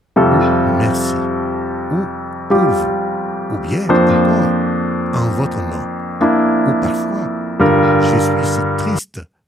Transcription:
0.16 3.86 F2 soft
0.16 3.86 C3 soft
0.16 2.46 G3 soft
0.16 2.46 F4 soft
0.16 2.47 A4 soft
2.50 3.90 G3 soft
2.50 3.90 F4 soft
2.50 3.90 G4 soft
3.89 7.57 F2 soft
3.89 7.57 F3 soft
3.89 6.17 A#3 soft
3.89 6.17 D4 soft
3.89 6.18 C5 soft
6.21 7.61 A#3 soft
6.21 7.61 D4 soft
6.21 7.61 E4 soft
7.60 8.99 G2 soft
7.60 8.99 D3 soft
7.60 8.99 G3 soft
7.60 8.99 F4 soft
7.60 8.99 A#4 medium

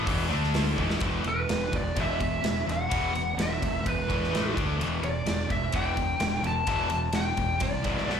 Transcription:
0.05 0.28 E1 medium
0.05 0.29 E2 medium
0.05 0.28 B2 medium
0.05 0.28 E3 loud
0.05 kick loud
0.05 open hi-hat medium
0.28 0.74 D2 medium
0.28 0.75 D3 medium
0.28 0.76 A3 loud
0.28 0.76 D4 loud
0.44 snare soft
0.54 snare loud
0.54 open hi-hat medium
0.76 0.99 E1 medium
0.76 0.99 E2 loud
0.76 0.99 B2 loud
0.76 1.00 E3 loud
0.76 kick medium
0.90 snare medium
1.00 1.24 E1 medium
1.00 1.22 E2 medium
1.00 1.23 B2 medium
1.00 1.23 E3 medium
1.00 kick loud
1.00 ride medium
1.23 1.48 E1 medium
1.23 1.45 E2 medium
1.23 1.46 B2 medium
1.23 ride medium
1.29 1.75 B4 medium
1.48 1.71 E1 medium
1.48 1.69 E2 medium
1.48 1.70 B2 medium
1.48 snare loud
1.48 ride medium
1.72 1.95 E1 medium
1.72 1.93 E2 medium
1.72 1.93 B2 medium
1.72 kick medium
1.72 ride medium
1.76 1.96 D5 medium
1.96 2.41 E1 medium
1.96 2.18 E2 medium
1.96 2.18 B2 medium
1.96 2.19 E3 medium
1.96 kick loud
1.96 ride medium
2.01 2.65 E5 medium
2.19 2.40 E2 medium
2.19 2.41 B2 medium
2.19 kick medium
2.19 ride medium
2.42 2.66 E1 medium
2.42 2.63 E2 medium
2.42 2.64 B2 medium
2.42 snare loud
2.42 ride medium
2.67 2.89 E1 medium
2.67 2.87 E2 medium
2.67 2.88 B2 medium
2.67 snare soft
2.67 ride medium
2.72 3.42 F#5 medium
2.88 3.36 E1 medium
2.88 3.11 E2 medium
2.88 3.12 B2 medium
2.88 3.12 E3 medium
2.88 ride loud
2.92 kick loud
3.13 3.35 E2 medium
3.13 3.34 B2 medium
3.13 ride medium
3.37 3.59 E1 medium
3.37 3.58 E2 medium
3.37 3.58 B2 medium
3.37 snare medium
3.37 ride medium
3.41 3.83 E5 medium
3.60 3.84 E1 medium
3.60 3.81 E2 medium
3.60 3.82 B2 medium
3.60 kick medium
3.60 ride medium
3.84 4.30 E1 medium
3.84 4.05 E2 medium
3.84 4.05 B2 medium
3.84 kick loud
3.84 ride medium
3.88 4.53 B4 medium
4.06 4.29 E2 medium
4.06 4.29 B2 loud
4.06 4.30 E3 medium
4.06 kick medium
4.06 ride medium
4.24 snare soft
4.30 4.54 A1 medium
4.30 4.53 A2 medium
4.30 4.53 E3 loud
4.30 4.53 A3 medium
4.35 snare loud
4.35 ride medium
4.54 4.78 D2 medium
4.54 4.77 D3 medium
4.54 4.77 A3 medium
4.54 4.77 D4 medium
4.54 kick loud
4.54 ride medium
4.78 5.01 E1 medium
4.78 5.00 E2 medium
4.78 5.00 B2 medium
4.78 5.01 E3 medium
4.78 ride medium
5.02 5.25 E1 medium
5.02 5.24 E2 medium
5.02 5.24 B2 medium
5.02 5.52 D5 medium
5.02 ride medium
5.26 5.48 E1 medium
5.26 5.47 E2 medium
5.26 5.47 B2 medium
5.26 snare loud
5.26 ride medium
5.48 5.72 E1 medium
5.48 5.70 E2 medium
5.48 5.70 B2 medium
5.48 kick medium
5.48 ride medium
5.52 5.73 E5 medium
5.72 6.18 E1 medium
5.72 5.94 E2 medium
5.72 5.95 B2 medium
5.72 5.95 E3 medium
5.72 6.47 G5 medium
5.72 kick loud
5.72 ride medium
5.96 6.17 E2 medium
5.96 6.17 B2 medium
5.96 kick medium
5.96 ride medium
6.19 6.42 E1 medium
6.19 6.41 E2 medium
6.19 6.42 B2 medium
6.19 snare loud
6.19 ride medium
6.42 6.65 E1 medium
6.42 6.65 E2 medium
6.42 6.65 B2 medium
6.42 ride medium
6.47 7.15 A5 loud
6.67 7.12 E1 medium
6.67 6.89 E2 medium
6.67 6.89 B2 medium
6.67 6.89 E3 medium
6.67 kick loud
6.67 ride medium
6.90 7.11 E2 medium
6.90 7.11 B2 medium
6.90 ride medium
7.13 7.36 E1 medium
7.13 7.35 E2 medium
7.13 7.35 B2 medium
7.13 7.63 G5 medium
7.13 snare loud
7.13 ride medium
7.37 7.60 E1 medium
7.37 7.58 E2 medium
7.37 7.59 B2 medium
7.37 kick medium
7.37 ride medium
7.60 8.05 C2 medium
7.60 7.82 E2 medium
7.60 7.82 B2 medium
7.60 8.20 D5 medium
7.60 kick loud
7.60 ride loud
7.84 8.06 E2 medium
7.84 8.07 B2 medium
7.84 8.07 E3 medium
7.84 kick medium
7.84 ride medium
7.98 snare soft
8.07 8.20 B1 medium
8.07 8.20 B2 medium
8.07 8.20 F#3 medium
8.07 8.20 B3 medium
8.07 snare medium

